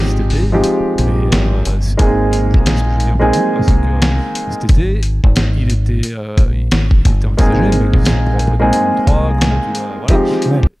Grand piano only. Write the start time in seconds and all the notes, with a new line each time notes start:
Already playing: F3 G#3 C4 D#4 G4
0.52 F3 G#3 C4 D#4 G4
1.97 G#3 A#3 C4 D#4 G#4
3.19 G#3 A#3 C4 D#4 G#4
7.37 G#3 A#3 C4 D#4 G#4
8.59 G#3 A#3 C4 D#4 G#4
10.09 F3 G#3 C4 D#4 G4